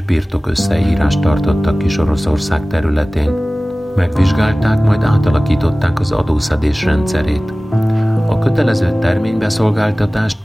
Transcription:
0.58 4.13 G2 soft
1.04 2.79 D3 soft
1.47 3.23 G3 soft
3.27 4.14 B3 soft
4.15 7.67 D2 soft
4.60 6.35 A2 soft
5.05 6.79 D3 soft
6.83 7.69 F#3 soft
7.72 10.36 A2 soft
8.17 9.91 E3 soft
8.62 10.35 C4 soft

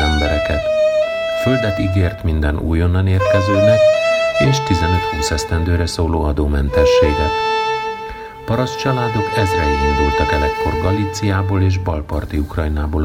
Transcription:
0.00 0.18 F#5 medium
0.18 0.26 F#5 soft
0.25 0.56 E5 medium
0.56 0.64 E5 soft
0.62 1.03 D#5 medium
1.02 2.07 E5 medium
3.20 3.27 C5 medium
3.25 3.35 D#5 medium
3.34 3.56 C5 medium
3.54 3.95 D#5 medium
3.94 4.33 E5 medium
4.34 4.47 E5 medium
4.48 5.83 A4 medium
6.69 7.05 B4 medium
7.03 8.26 A4 medium
8.39 11.70 A4 medium

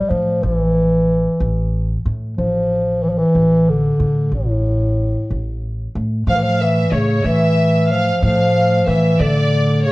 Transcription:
0.00 0.11 G3 medium
0.09 0.38 A2 medium
0.09 0.45 F3 medium
0.43 1.26 A1 medium
0.43 2.05 E3 medium
1.40 1.96 A1 medium
2.06 2.33 A2 medium
2.38 3.21 A1 medium
2.38 3.05 F3 medium
3.03 3.11 E3 medium
3.10 3.20 F3 medium
3.18 3.71 E3 loud
3.35 3.90 A1 medium
3.69 4.35 D3 medium
4.00 4.28 A2 medium
4.32 5.15 A1 medium
4.32 5.63 A2 medium
5.30 5.86 A1 medium
5.95 6.23 A2 medium
6.27 6.83 A2 medium
6.27 6.37 F3 medium
6.27 6.41 F5 medium
6.36 6.45 E3 medium
6.42 6.64 F3 medium
6.42 6.59 F5 medium
6.60 6.96 E3 medium
6.60 6.92 E5 medium
6.92 7.20 A2 medium
6.92 7.25 C#3 medium
6.92 7.25 C#5 medium
7.25 8.08 A2 medium
7.25 7.93 E3 medium
7.25 7.90 E5 medium
7.90 8.23 F3 medium
7.90 8.20 F5 medium
8.22 8.78 A2 loud
8.22 8.89 F3 medium
8.22 8.84 F5 medium
8.87 9.15 A2 medium
8.87 9.23 E3 medium
8.87 9.21 E5 medium
9.20 9.92 A2 medium
9.20 9.87 D3 medium
9.20 9.85 D5 medium
9.84 9.92 C#3 medium
9.84 9.92 C#5 medium

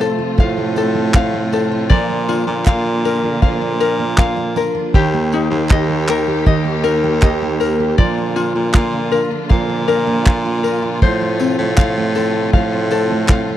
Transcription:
0.00 1.88 C3 medium
0.00 0.37 F3 medium
0.00 0.56 A3 medium
0.00 1.88 A3 medium
0.00 0.75 C4 medium
0.00 1.98 C4 medium
0.00 0.18 F4 medium
0.00 4.91 F4 medium
0.00 0.77 A4 medium
0.00 1.89 C5 medium
0.00 0.39 F5 medium
0.00 tambourine medium
0.18 0.38 F4 medium
0.38 1.87 A2 medium
0.38 1.90 F3 medium
0.38 1.14 F4 medium
0.38 1.16 F5 medium
0.38 kick loud
0.58 0.94 A3 medium
0.76 1.51 C4 medium
0.76 1.52 A4 medium
0.76 tambourine medium
0.95 1.32 A3 medium
1.14 1.71 F4 medium
1.14 2.66 F5 medium
1.14 kick loud
1.14 clap medium
1.34 1.98 A3 medium
1.52 1.98 C4 medium
1.52 1.99 A4 medium
1.52 tambourine medium
1.72 1.91 F4 medium
1.89 2.43 A#2 loud
1.89 4.92 D3 medium
1.89 3.41 F3 medium
1.89 4.92 A#3 medium
1.89 2.66 F4 medium
1.89 4.94 D5 medium
1.89 kick loud
2.10 2.47 A#3 medium
2.29 3.04 D4 medium
2.29 5.02 F4 medium
2.29 tambourine medium
2.47 2.65 A#2 medium
2.47 2.86 A#3 medium
2.65 3.39 A#2 loud
2.65 3.23 F4 medium
2.65 3.41 F5 medium
2.65 kick loud
2.65 clap medium
2.67 clap medium
2.86 3.61 A#3 medium
3.05 3.80 D4 medium
3.05 3.80 A#4 medium
3.05 tambourine medium
3.24 3.42 F4 medium
3.42 4.63 A#2 loud
3.42 4.94 F3 medium
3.42 4.16 F4 medium
3.42 4.17 F5 medium
3.42 kick loud
3.62 3.99 A#3 medium
3.80 4.55 D4 medium
3.80 4.57 A#4 medium
3.80 tambourine medium
3.99 4.36 A#3 medium
4.17 4.73 F4 medium
4.17 4.57 F5 medium
4.17 kick loud
4.17 clap loud
4.17 clap medium
4.37 5.14 A#3 medium
4.56 5.02 D4 medium
4.56 5.70 A#4 medium
4.56 tambourine medium
4.75 4.94 F4 medium
4.94 5.47 D#2 loud
4.94 7.95 D#3 medium
4.94 6.45 D#3 medium
4.94 7.95 A#3 medium
4.94 7.95 G4 medium
4.94 6.09 G4 medium
4.94 5.69 G4 medium
4.94 kick loud
5.14 5.51 A#3 medium
5.32 6.07 D#4 medium
5.32 8.07 D#4 medium
5.32 tambourine medium
5.50 5.68 D#2 medium
5.50 5.89 A#3 medium
5.69 6.43 D#2 loud
5.69 6.26 G4 medium
5.69 6.45 D#5 medium
5.69 kick loud
5.69 clap medium
5.89 6.65 A#3 medium
6.08 6.83 D#4 medium
6.08 6.83 A#4 medium
6.08 clap medium
6.08 tambourine medium
6.28 6.45 G4 medium
6.46 7.95 D#2 loud
6.46 7.98 D#3 medium
6.46 7.22 G4 medium
6.46 7.21 D#5 medium
6.46 kick loud
6.65 7.03 A#3 medium
6.84 7.59 D#4 medium
6.84 7.60 A#4 medium
6.84 tambourine medium
7.04 7.42 A#3 medium
7.22 7.78 G4 medium
7.22 8.06 D#5 medium
7.22 kick loud
7.22 clap medium
7.42 8.17 A#3 medium
7.60 8.06 D#4 medium
7.60 9.11 A#4 medium
7.60 tambourine medium
7.80 7.99 G4 medium
7.98 8.51 A#2 medium
7.98 10.99 D3 medium
7.98 9.50 F3 medium
7.98 10.99 A#3 medium
7.98 8.73 F4 medium
7.98 13.57 F4 medium
7.98 11.02 D5 medium
7.98 kick loud
8.18 8.54 A#3 medium
8.36 9.11 D4 medium
8.36 11.39 F4 medium
8.36 tambourine medium
8.55 8.73 A#2 medium
8.55 8.92 A#3 medium
8.74 9.19 A#2 medium
8.74 9.31 F4 medium
8.74 9.49 F5 medium
8.74 kick loud
8.74 clap medium
8.74 clap loud
8.93 9.68 A#3 medium
9.12 9.87 D4 medium
9.12 9.87 A#4 medium
9.12 tambourine medium
9.31 9.51 F4 medium
9.49 10.98 A#2 loud
9.49 11.01 F3 medium
9.49 10.26 F4 medium
9.49 10.26 F5 medium
9.49 kick loud
9.69 10.06 A#3 medium
9.88 10.63 D4 medium
9.88 10.62 A#4 medium
9.88 tambourine medium
10.07 10.44 A#3 medium
10.26 10.82 F4 medium
10.26 11.77 F5 medium
10.26 kick loud
10.26 clap loud
10.26 clap medium
10.45 11.10 A#3 medium
10.63 11.10 D4 medium
10.63 11.09 A#4 medium
10.63 tambourine medium
10.82 11.02 F4 medium
11.02 11.55 A2 medium
11.02 13.57 C3 medium
11.02 12.54 F3 medium
11.02 13.57 A3 medium
11.02 11.78 F4 medium
11.02 13.57 C5 medium
11.02 kick loud
11.21 11.58 A3 medium
11.40 13.57 C4 medium
11.40 12.15 C4 medium
11.40 tambourine medium
11.58 11.76 A2 medium
11.58 11.96 A3 medium
11.77 12.49 A2 loud
11.77 12.34 F4 medium
11.77 12.53 F5 medium
11.77 kick loud
11.77 clap loud
11.77 clap medium
11.97 12.72 A3 medium
12.15 12.91 C4 medium
12.15 12.90 A4 medium
12.15 tambourine medium
12.35 12.54 F4 medium
12.53 13.57 A2 loud
12.53 13.57 F3 medium
12.53 13.30 F4 medium
12.53 13.30 F5 medium
12.53 kick loud
12.73 13.10 A3 medium
12.91 13.57 C4 medium
12.91 13.57 A4 medium
12.91 tambourine medium
13.11 13.47 A3 medium
13.28 13.57 F4 medium
13.28 13.57 F5 medium
13.28 kick loud
13.28 clap medium
13.28 clap loud
13.49 13.57 A3 medium

